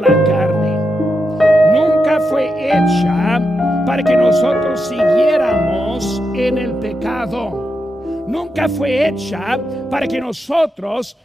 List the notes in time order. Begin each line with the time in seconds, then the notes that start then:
Already playing: D#4 G4 A#4 C5 D#5 F5
0.06 G#1 C5
0.54 G#3
0.99 D#4
1.40 G#4 D#5
1.88 D#4
2.30 G#4
2.70 A#1 G5
3.17 G#3
3.59 C#4 F5
4.06 F4 D#5
4.52 G#4 C#5
4.99 F4 D#5
5.47 C2 E5
6.01 G3
6.51 C4
7.01 E4
7.53 G4
8.05 E4
8.54 G2
9.04 G3
9.53 C4
10.03 E4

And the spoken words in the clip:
la carne. Nunca fue hecha para que nosotros siguiéramos en el pecado nunca fue hecha para que nosotros